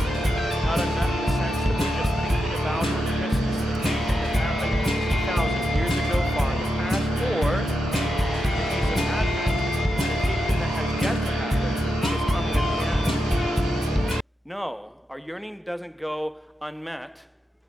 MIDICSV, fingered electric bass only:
0, 0, Header, 1, 2, 480
1, 0, Start_track
1, 0, Key_signature, -1, "minor"
1, 0, Tempo, 512821
1, 233, Time_signature, 4, 2, 24, 8
1, 13296, End_track
2, 0, Start_track
2, 0, Title_t, "Fingered electric bass"
2, 0, Program_c, 0, 33
2, 0, Note_on_c, 0, 26, 82
2, 174, Note_off_c, 0, 26, 0
2, 232, Note_on_c, 0, 26, 105
2, 414, Note_off_c, 0, 26, 0
2, 474, Note_on_c, 0, 26, 67
2, 655, Note_off_c, 0, 26, 0
2, 712, Note_on_c, 0, 26, 88
2, 1075, Note_off_c, 0, 26, 0
2, 1194, Note_on_c, 0, 36, 94
2, 1375, Note_off_c, 0, 36, 0
2, 1438, Note_on_c, 0, 26, 95
2, 1618, Note_off_c, 0, 26, 0
2, 1673, Note_on_c, 0, 26, 79
2, 1855, Note_off_c, 0, 26, 0
2, 1915, Note_on_c, 0, 26, 90
2, 2096, Note_off_c, 0, 26, 0
2, 2151, Note_on_c, 0, 26, 96
2, 2333, Note_off_c, 0, 26, 0
2, 2393, Note_on_c, 0, 26, 77
2, 2575, Note_off_c, 0, 26, 0
2, 2626, Note_on_c, 0, 26, 86
2, 2991, Note_off_c, 0, 26, 0
2, 3112, Note_on_c, 0, 36, 97
2, 3293, Note_off_c, 0, 36, 0
2, 3346, Note_on_c, 0, 26, 85
2, 3530, Note_off_c, 0, 26, 0
2, 3589, Note_on_c, 0, 26, 79
2, 3772, Note_off_c, 0, 26, 0
2, 3828, Note_on_c, 0, 26, 85
2, 4011, Note_off_c, 0, 26, 0
2, 4064, Note_on_c, 0, 26, 91
2, 4248, Note_off_c, 0, 26, 0
2, 4311, Note_on_c, 0, 26, 76
2, 4493, Note_off_c, 0, 26, 0
2, 4548, Note_on_c, 0, 26, 87
2, 4911, Note_off_c, 0, 26, 0
2, 5028, Note_on_c, 0, 36, 81
2, 5211, Note_off_c, 0, 36, 0
2, 5274, Note_on_c, 0, 26, 82
2, 5454, Note_off_c, 0, 26, 0
2, 5507, Note_on_c, 0, 26, 75
2, 5690, Note_off_c, 0, 26, 0
2, 5748, Note_on_c, 0, 26, 80
2, 5930, Note_off_c, 0, 26, 0
2, 5986, Note_on_c, 0, 26, 95
2, 6169, Note_off_c, 0, 26, 0
2, 6227, Note_on_c, 0, 26, 69
2, 6409, Note_off_c, 0, 26, 0
2, 6464, Note_on_c, 0, 26, 88
2, 6828, Note_off_c, 0, 26, 0
2, 6945, Note_on_c, 0, 36, 84
2, 7128, Note_off_c, 0, 36, 0
2, 7190, Note_on_c, 0, 26, 94
2, 7370, Note_off_c, 0, 26, 0
2, 7421, Note_on_c, 0, 26, 72
2, 7605, Note_off_c, 0, 26, 0
2, 7664, Note_on_c, 0, 26, 75
2, 7847, Note_off_c, 0, 26, 0
2, 7906, Note_on_c, 0, 26, 92
2, 8088, Note_off_c, 0, 26, 0
2, 8144, Note_on_c, 0, 26, 73
2, 8327, Note_off_c, 0, 26, 0
2, 8379, Note_on_c, 0, 26, 92
2, 8745, Note_off_c, 0, 26, 0
2, 8863, Note_on_c, 0, 36, 98
2, 9046, Note_off_c, 0, 36, 0
2, 9094, Note_on_c, 0, 26, 93
2, 9280, Note_off_c, 0, 26, 0
2, 9336, Note_on_c, 0, 26, 76
2, 9522, Note_off_c, 0, 26, 0
2, 9582, Note_on_c, 0, 26, 78
2, 9766, Note_off_c, 0, 26, 0
2, 9819, Note_on_c, 0, 26, 114
2, 10004, Note_off_c, 0, 26, 0
2, 10060, Note_on_c, 0, 26, 83
2, 10244, Note_off_c, 0, 26, 0
2, 10307, Note_on_c, 0, 26, 95
2, 10670, Note_off_c, 0, 26, 0
2, 10777, Note_on_c, 0, 36, 88
2, 10963, Note_off_c, 0, 36, 0
2, 11028, Note_on_c, 0, 26, 102
2, 11210, Note_off_c, 0, 26, 0
2, 11268, Note_on_c, 0, 26, 78
2, 11449, Note_off_c, 0, 26, 0
2, 11499, Note_on_c, 0, 26, 90
2, 11684, Note_off_c, 0, 26, 0
2, 11738, Note_on_c, 0, 26, 102
2, 11923, Note_off_c, 0, 26, 0
2, 11973, Note_on_c, 0, 26, 83
2, 12160, Note_off_c, 0, 26, 0
2, 12216, Note_on_c, 0, 26, 102
2, 12584, Note_off_c, 0, 26, 0
2, 12708, Note_on_c, 0, 36, 99
2, 12890, Note_off_c, 0, 36, 0
2, 12938, Note_on_c, 0, 26, 97
2, 13124, Note_off_c, 0, 26, 0
2, 13181, Note_on_c, 0, 26, 86
2, 13296, Note_off_c, 0, 26, 0
2, 13296, End_track
0, 0, End_of_file